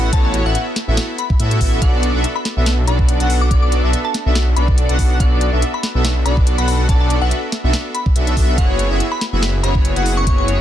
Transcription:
Already playing: detuned saw bass A1, supersaw synth B3 E4 F#4 A4 F#5, digital synth lead F#5
0.13 detuned saw bass A1, supersaw synth B3 E4 F#4 A4 C#5, digital synth lead C#5, synth pluck A5, kick, closed hi-hat
0.25 synth pluck A5
0.34 closed hi-hat
0.45 detuned saw bass A1, supersaw synth B3 E4 F#4 A4 E5, digital synth lead E5, synth pluck F#5
0.55 synth pluck F#5, closed hi-hat
0.76 snare, closed hi-hat
0.88 detuned saw bass A1, supersaw synth B3 E4 F#4 A4 E5, digital synth lead E5
0.97 snare, closed hi-hat
1.18 synth pluck B5, closed hi-hat
1.30 kick
1.39 detuned saw bass A2, supersaw synth B3 E4 F#4 A4 E5, digital synth lead E5, closed hi-hat
1.51 closed hi-hat
1.61 detuned saw bass A1, supersaw synth B3 E4 F#4 A4 E5, digital synth lead E5, kick, open hi-hat
1.82 detuned saw bass B1, supersaw synth B3 D4 F#4 A4 D5, digital synth lead D5, synth pluck F#5, kick, closed hi-hat
2.03 closed hi-hat
2.14 detuned saw bass B1, supersaw synth B3 D4 F#4 A4 E5, digital synth lead E5
2.24 closed hi-hat
2.36 synth pluck B5
2.45 snare, closed hi-hat
2.57 detuned saw bass B1, supersaw synth B3 D4 F#4 A4 E5, digital synth lead E5
2.66 snare, closed hi-hat
2.87 detuned saw bass B1, supersaw synth B3 D4 F#4 A4 D5, digital synth lead D5, synth pluck B5, closed hi-hat
2.99 kick
3.09 closed hi-hat
3.20 detuned saw bass B1, supersaw synth B3 D4 F#4 A4 F#5, digital synth lead F#5, closed hi-hat
3.30 open hi-hat
3.41 synth pluck D6
3.51 detuned saw bass B1, supersaw synth B3 D4 F#4 A4 D5, digital synth lead D5, synth pluck D6, kick, closed hi-hat
3.62 synth pluck D6
3.72 closed hi-hat
3.84 detuned saw bass B1, supersaw synth B3 D4 F#4 A4 E5, digital synth lead E5
3.93 closed hi-hat
4.05 synth pluck A5
4.14 snare, closed hi-hat
4.26 detuned saw bass B1, supersaw synth B3 D4 F#4 A4 E5, digital synth lead E5
4.35 snare, closed hi-hat
4.56 detuned saw bass B1, supersaw synth B3 D4 F#4 A4 D5, digital synth lead D5, synth pluck B5, closed hi-hat
4.68 kick
4.78 closed hi-hat
4.89 detuned saw bass B1, supersaw synth B3 D4 F#4 A4 F#5, digital synth lead F#5, closed hi-hat
4.99 kick, open hi-hat
5.20 detuned saw bass B1, supersaw synth B3 D4 F#4 A4 D5, digital synth lead D5, synth pluck F#5, kick, closed hi-hat
5.41 closed hi-hat
5.53 detuned saw bass B1, supersaw synth B3 D4 F#4 A4 E5, digital synth lead E5
5.62 closed hi-hat
5.74 synth pluck B5
5.83 snare, closed hi-hat
5.95 detuned saw bass B1, supersaw synth B3 D4 F#4 A4 E5, digital synth lead E5
6.05 snare, closed hi-hat
6.26 detuned saw bass B1, supersaw synth B3 D4 F#4 A4 D5, digital synth lead D5, synth pluck B5, closed hi-hat
6.37 kick
6.47 closed hi-hat
6.58 detuned saw bass B1, supersaw synth B3 D4 F#4 A4 F#5, digital synth lead F#5, synth pluck B5, closed hi-hat
6.68 synth pluck B5, open hi-hat
6.89 detuned saw bass B1, supersaw synth B3 D4 F#4 A4 D5, digital synth lead D5, synth pluck A5, kick, closed hi-hat
7.00 synth pluck A5
7.10 closed hi-hat
7.22 detuned saw bass B1, supersaw synth B3 D4 F#4 A4 E5, digital synth lead E5, synth pluck F#5
7.31 synth pluck F#5, closed hi-hat
7.52 snare, closed hi-hat
7.64 detuned saw bass B1, supersaw synth B3 D4 F#4 A4 E5, digital synth lead E5
7.73 snare, closed hi-hat
7.94 synth pluck B5, closed hi-hat
8.06 kick
8.16 detuned saw bass B1, supersaw synth B3 D4 F#4 A4 E5, digital synth lead E5, closed hi-hat
8.27 closed hi-hat
8.37 detuned saw bass B1, supersaw synth B3 D4 F#4 A4 E5, digital synth lead E5, kick, open hi-hat
8.58 detuned saw bass F#1, supersaw synth B3 E4 F#4 G#4 C#5, digital synth lead C#5, synth pluck F#5, kick, closed hi-hat
8.79 closed hi-hat
8.91 detuned saw bass F#1, supersaw synth B3 E4 F#4 G#4 E5, digital synth lead E5
9.00 closed hi-hat
9.12 synth pluck B5
9.21 snare, closed hi-hat
9.33 detuned saw bass F#1, supersaw synth B3 E4 F#4 G#4 E5, digital synth lead E5
9.43 snare, closed hi-hat
9.63 detuned saw bass F#1, supersaw synth B3 E4 F#4 G#4 C#5, digital synth lead C#5, synth pluck B5, closed hi-hat
9.75 kick
9.85 closed hi-hat
9.96 detuned saw bass F#1, supersaw synth B3 E4 F#4 G#4 F#5, digital synth lead F#5, closed hi-hat
10.06 open hi-hat
10.17 synth pluck C#6
10.27 detuned saw bass F#1, supersaw synth B3 E4 F#4 G#4 C#5, digital synth lead C#5, synth pluck C#6, kick, closed hi-hat
10.38 synth pluck C#6
10.48 closed hi-hat

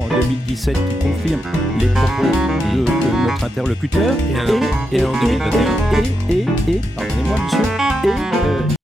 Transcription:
Already playing: hollow-body jazz guitar E5
0.10 hollow-body jazz guitar E3 D4 G#4 B4 D5, muted upright bass stroke
0.21 upright bass B2, kick, hi-hat pedal, ride
0.48 upright bass A2, kick, ride
0.63 kick
0.74 upright bass F#2, hollow-body jazz guitar F#3 B3 C#4, kick, hi-hat pedal, ride
0.90 ride
1.01 upright bass E2, baritone saxophone A2, kick, ride
1.16 baritone saxophone G#2, snare
1.27 upright bass A1, baritone saxophone F#2, kick, hi-hat pedal, ride
1.42 baritone saxophone F2, muted upright bass stroke, ride
1.53 upright bass E1, baritone saxophone G2, hollow-body jazz guitar E3 G3 D4 F#4, kick, ride
1.69 baritone saxophone A2
1.80 upright bass F#1, baritone saxophone B2, kick, hi-hat pedal, ride
1.95 baritone saxophone C3, snare, ride
2.06 upright bass A1, baritone saxophone C#3, kick, ride
2.22 baritone saxophone E3, hollow-body jazz guitar G3 C#4 E4, snare
2.33 upright bass C#2, baritone saxophone F#3, kick, hi-hat pedal, ride
2.48 baritone saxophone D#3
2.59 upright bass D2, baritone saxophone E3, kick, ride
2.75 baritone saxophone A2
2.86 upright bass E2, baritone saxophone C#3, hollow-body jazz guitar D3 F#3 C#4 E4, kick, hi-hat pedal, ride
3.01 baritone saxophone E3, snare, ride
3.12 upright bass F#2, baritone saxophone F#3, kick
3.28 baritone saxophone C#3
3.39 upright bass G#2, kick, hi-hat pedal, ride
3.65 upright bass F#2, kick, ride
3.92 upright bass E2, hollow-body jazz guitar E3 A#3 D4, kick, hi-hat pedal, ride
4.01 snare
4.08 snare, ride
4.19 upright bass D2, kick, ride
4.34 baritone saxophone A#2
4.45 upright bass F#2, baritone saxophone C3, snare, hi-hat pedal
4.61 baritone saxophone D3, snare
4.72 upright bass B1, baritone saxophone C#3, kick, crash
4.87 baritone saxophone F#2
4.98 upright bass D2, baritone saxophone A2, kick, hi-hat pedal, ride
5.12 baritone saxophone C#3, muted upright bass stroke, snare, ride
5.25 upright bass C#2, baritone saxophone D3, kick, ride
5.40 baritone saxophone D#3
5.51 upright bass B1, baritone saxophone E3, hollow-body jazz guitar B3 D4 A4 C#5, kick, hi-hat pedal, ride
5.59 upright bass A1, snare
5.65 upright bass F#1, baritone saxophone F#3, snare, ride
5.77 upright bass E1, baritone saxophone G#3, kick, ride
5.93 baritone saxophone D3, snare
6.04 upright bass F#1, kick, hi-hat pedal, ride
6.20 ride
6.31 upright bass B1, kick, ride
6.47 hollow-body jazz guitar E3 G#3 D4 F#4
6.57 upright bass G#1, kick, hi-hat pedal, ride
6.72 ride
6.83 upright bass A1, kick, ride
6.98 baritone saxophone G#2, snare, ride
7.09 upright bass C#2, baritone saxophone A2, kick, hi-hat pedal, ride
7.24 baritone saxophone C3, snare, ride
7.36 upright bass E2, baritone saxophone C#3, kick, ride
7.52 baritone saxophone E3, hollow-body jazz guitar F#3 B3 C#4, snare
7.63 upright bass F#2, baritone saxophone A3, kick, hi-hat pedal, ride
7.79 baritone saxophone C#4
7.90 upright bass D2, baritone saxophone C4, kick, ride
8.06 baritone saxophone G3
8.16 upright bass A2, baritone saxophone F#3, hi-hat pedal
8.32 baritone saxophone F3, hollow-body jazz guitar G3 B3 F4 A4, snare
8.42 upright bass G2, floor tom
8.58 muted upright bass stroke, mid tom
8.68 upright bass A2, snare, hi-hat pedal

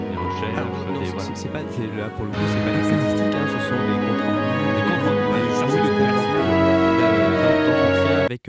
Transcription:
Already playing: double bass section G#1, grand piano G#2 G#3 A#3 F#4 E5 F#5 G#5, cello section G#2, viola section B3 D#4, french horn section F#4, violin section A#4 B4
0.00 grand piano B3
0.17 double bass section F#1, grand piano F#2 B5, cello section F#2, french horn section G#3, viola section C#4 F#4, violin section G#4 A#4
0.35 grand piano G#3
0.54 grand piano F#4
0.72 grand piano C#4
0.89 grand piano G#3 A#5, viola section C#4
1.09 grand piano C#4
1.25 grand piano B3, viola section D#4
1.45 grand piano C#4
1.60 grand piano G#3, viola section E4
1.81 grand piano C#4
1.97 viola section F#4, grand piano F#4
2.16 grand piano C#4
2.31 double bass section G#1, timpani G#2, cello section G#2, grand piano G#2, viola section D#4 G#4, french horn section D#4, violin section G#4 D#5, clarinet B4, flute D#5, oboe D#5, concert bass drum, crash
2.49 viola section D#4 G#4, violin section B4 G#5
2.56 grand piano D#3
2.65 viola section D#4 G#4, violin section G#4 D#5
2.80 grand piano G#3, viola section D#4 G#4, violin section B4 G#5
2.99 double bass section G#1, cello section G#2, grand piano B3, viola section D#4 G#4, violin section G#4 D#5
3.16 viola section D#4 G#4, violin section B4 G#5
3.24 grand piano D#4
3.33 french horn section C#4, viola section D#4 G#4, violin section G#4 C#5 D#5, flute C#5
3.46 grand piano G#4
3.51 viola section D#4 G#4, violin section B4 G#5
3.68 double bass section G#1, cello section G#2, french horn section B3, viola section D#4 G#4, violin section G#4 B4 D#5, flute B4, grand piano B4
3.86 viola section D#4 G#4, violin section B4 G#5
3.91 grand piano G#4
4.02 french horn section C#4, viola section D#4 G#4, violin section G#4 C#5 D#5, flute C#5
4.13 grand piano B3
4.19 viola section D#4 G#4, french horn section D#4, violin section B4 D#5 G#5, flute D#5
4.34 double bass section G#1, cello section G#2, grand piano G#2, french horn section C#4, viola section D#4 G#4, violin section G#4 C#5 D#5, flute C#5
4.50 viola section D#4 G#4, violin section B4 G#5
4.56 grand piano D#3
4.68 viola section D#4 G#4, violin section G#4 D#5
4.78 grand piano G#3
4.84 viola section D#4 G#4, violin section B4 G#5
4.99 double bass section G#1, cello section G#2, french horn section B3, grand piano B3, viola section D#4 G#4, violin section G#4 B4 D#5, flute B4
5.16 viola section D#4 G#4, violin section B4 G#5
5.23 grand piano D#4
5.34 viola section D#4 G#4, violin section G#4 D#5
5.46 grand piano G#4
5.51 viola section D#4 G#4, violin section B4 G#5
5.68 double bass section G#1, cello section G#2, viola section D#4 G#4, french horn section G#4, violin section G#4 D#5 G#5, grand piano B4, flute G#5
5.85 viola section D#4 G#4, violin section B4 G#5
5.92 grand piano G#4
6.02 viola section D#4 G#4, violin section G#4 D#5
6.14 grand piano B3
6.18 viola section D#4 G#4, violin section B4 G#5
6.33 double bass section F#1, grand piano F#2, cello section F#2, viola section F#4 C#5, clarinet A#4, oboe C#5, flute E5, violin section E5 F#5
6.38 french horn section E4
6.50 viola section A#4 E5
6.54 grand piano C#3, violin section C#5 E5
6.65 viola section F#4 C#5, violin section E5
6.70 violin section F#5
6.79 grand piano A#3, viola section A#4 E5
6.87 violin section C#5 E5
6.97 double bass section F#1, cello section F#2, grand piano C#4, viola section F#4 C#5
7.04 violin section E5 F#5
7.15 viola section A#4 E5
7.19 grand piano F#4, violin section C#5 E5
7.31 french horn section D#4, viola section F#4 C#5, flute D#5, violin section D#5 E5 F#5
7.43 grand piano A#4, viola section A#4 E5
7.51 violin section C#5 E5
7.62 double bass section F#1, cello section F#2, viola section F#4 C#5, grand piano C#5, flute C#5
7.67 french horn section C#4, violin section C#5 E5 F#5
7.79 viola section A#4 E5
7.86 grand piano A#4, violin section C#5 E5
7.95 viola section F#4 C#5
8.01 violin section E5 F#5
8.09 grand piano C#4, viola section A#4 E5
8.18 violin section C#5 E5

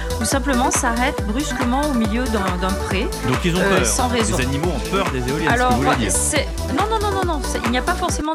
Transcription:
Already playing: analog synth pad E3 E4 G4 B4
0.10 analog synth bass E2, acid bass E3, supersaw synth B4, open hi-hat, tambourine
0.21 acid bass D3, supersaw synth D5 F#5, closed hi-hat, tambourine
0.32 analog synth pad A3 B3 D4, acid bass B3, supersaw synth B4, kick, closed hi-hat, ride, tambourine
0.43 supersaw synth B4, tambourine
0.53 analog synth bass B1, acid bass F#4, supersaw synth D5 F#5, open hi-hat, tambourine
0.64 acid bass D4, supersaw synth B4, closed hi-hat, tambourine
0.75 supersaw synth B4, kick, clap, closed hi-hat, ride, tambourine
0.86 acid bass E4, supersaw synth D5 F#5, tambourine
0.96 analog synth bass B1, acid bass B3, supersaw synth B4, open hi-hat, tambourine
1.07 supersaw synth B4, closed hi-hat, tambourine
1.18 analog synth pad G3 B3, acid bass G3, supersaw synth B4 G5, kick, closed hi-hat, ride, tambourine
1.29 acid bass G3, supersaw synth D5, tambourine
1.40 analog synth bass G1, supersaw synth D5, open hi-hat, tambourine
1.50 acid bass B3, supersaw synth G5 B5, closed hi-hat, tambourine
1.61 acid bass G4, supersaw synth D5, kick, clap, closed hi-hat, ride, tambourine
1.72 supersaw synth G5 B5, tambourine
1.83 analog synth bass G1, acid bass G3, supersaw synth D5, open hi-hat, tambourine
1.94 acid bass F#3, supersaw synth D5, closed hi-hat, tambourine
2.04 analog synth pad D3 F#4 A4, acid bass D4, supersaw synth D5 F#5, kick, closed hi-hat, ride, tambourine
2.15 supersaw synth A4, tambourine
2.26 analog synth bass D2, acid bass A3, supersaw synth A4, open hi-hat, tambourine
2.37 acid bass F#4, supersaw synth D5 F#5, closed hi-hat, tambourine
2.48 supersaw synth A4, kick, clap, closed hi-hat, ride, tambourine
2.58 acid bass F#4, supersaw synth A4, tambourine
2.69 analog synth bass D2, acid bass D4, supersaw synth F#4 D5, open hi-hat, tambourine
2.80 supersaw synth A4, closed hi-hat, tambourine
2.91 acid bass A3, analog synth pad A3 C4 E4, supersaw synth B4 D5, kick, closed hi-hat, ride, tambourine
3.01 acid bass A3, supersaw synth A4, tambourine
3.12 analog synth bass A1, supersaw synth A4, open hi-hat, tambourine
3.23 acid bass C4, supersaw synth A4, closed hi-hat, tambourine
3.34 acid bass A3, supersaw synth B4 D5, kick, clap, closed hi-hat, ride, tambourine
3.45 supersaw synth A4, tambourine
3.55 analog synth bass A1, acid bass A3, supersaw synth A4, open hi-hat, tambourine
3.66 acid bass G3, supersaw synth B4 D5, closed hi-hat, tambourine
3.77 analog synth pad E3 G4 B4, acid bass E3, supersaw synth B4, kick, closed hi-hat, ride, tambourine
3.88 supersaw synth B4, tambourine
3.99 analog synth bass E2, acid bass B3, supersaw synth G4 E5, open hi-hat, tambourine
4.09 acid bass G3, supersaw synth B4, closed hi-hat, tambourine
4.20 supersaw synth B4, kick, clap, closed hi-hat, ride, tambourine
4.31 acid bass A3, supersaw synth B4 D5, tambourine
4.42 analog synth bass E2, acid bass E3, supersaw synth B4, open hi-hat, tambourine
4.52 supersaw synth B4, closed hi-hat, tambourine
4.63 acid bass A3, analog synth pad A3 C4, supersaw synth C5 E5, kick, closed hi-hat, ride, tambourine
4.74 acid bass A3, supersaw synth A4, tambourine
4.85 analog synth bass A1, supersaw synth A4, open hi-hat, tambourine
4.96 acid bass C4, supersaw synth C5 E5, closed hi-hat, tambourine
5.07 acid bass A3, supersaw synth A4, kick, clap, closed hi-hat, ride, tambourine
5.17 supersaw synth A4 F#5, tambourine
5.28 analog synth bass A1, acid bass A3, supersaw synth A4, open hi-hat, tambourine
5.39 acid bass G3, supersaw synth A4, closed hi-hat, tambourine
5.50 analog synth pad D3 D4 F#4 A4, acid bass D4, supersaw synth F#4 D5, kick, closed hi-hat, ride, tambourine
5.61 supersaw synth D4, tambourine
5.71 analog synth bass D2, acid bass A3, supersaw synth D4, open hi-hat, tambourine
5.82 supersaw synth F#4 D5, acid bass F#4, closed hi-hat, tambourine
5.93 supersaw synth D4, kick, clap, closed hi-hat, ride, tambourine
6.04 supersaw synth D4, acid bass F#4, tambourine
6.14 analog synth bass D2, supersaw synth D4 B4, acid bass D4, open hi-hat, tambourine
6.25 supersaw synth D4, closed hi-hat, tambourine
6.36 acid bass E3, analog synth pad E3 E4 G4 B4, supersaw synth G4 B4, kick, closed hi-hat, ride, tambourine
6.47 acid bass E3, supersaw synth E4, tambourine
6.58 analog synth bass E2, supersaw synth E4, open hi-hat, tambourine
6.68 acid bass G3, supersaw synth E4, closed hi-hat, tambourine
6.79 acid bass E4, supersaw synth G4 B4, kick, clap, closed hi-hat, ride, tambourine
6.90 supersaw synth E4, tambourine
7.01 analog synth bass E2, acid bass E3, supersaw synth E4, open hi-hat, tambourine
7.11 acid bass D3, supersaw synth D4 B4, closed hi-hat, tambourine
7.22 analog synth pad A3 B3 D4, acid bass B3, supersaw synth F#4, kick, closed hi-hat, ride, tambourine
7.33 supersaw synth F#4, closed hi-hat, tambourine
7.44 analog synth bass B1, supersaw synth D4 B4, acid bass F#4, open hi-hat, tambourine
7.55 acid bass D4, supersaw synth F#4, closed hi-hat, tambourine
7.65 supersaw synth F#4, kick, clap, closed hi-hat, ride, tambourine
7.76 supersaw synth D4 B4, acid bass E4, tambourine
7.87 analog synth bass B1, acid bass B3, supersaw synth F#4, open hi-hat, tambourine
7.98 supersaw synth F#4, closed hi-hat, tambourine
8.09 acid bass G3, analog synth pad G3, supersaw synth G4 B4, kick, closed hi-hat, ride, tambourine

